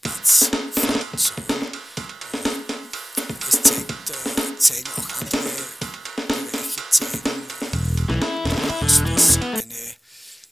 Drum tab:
RD |x---x---x---xxxxx---x---x---x---|x-x-x---x---x---x---x---x---x---|x---x---x-------x---x---x---x---|x-x-x---x---x---x---x---x---x---|
SD |------o-o---oooo--------o-o-----|------o-o---o-------o-----o-o---|------o-o---------------o-o-----|------o-o---o-------o---o-----o-|
BD |o-----------------o---o---------|o---------------------o-------o-|o-----------------o---o---------|o---------------------o---------|

RD |x---x---x---xxxxx---x---x---x---|
SD |------o-o---oooo--------o-o-----|
BD |o-----------------o---o---------|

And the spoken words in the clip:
Platz finden soll. Äh, es zeigt, äh, zeigen auch andere Bereiche, zeigen äh, durchaus, dass eine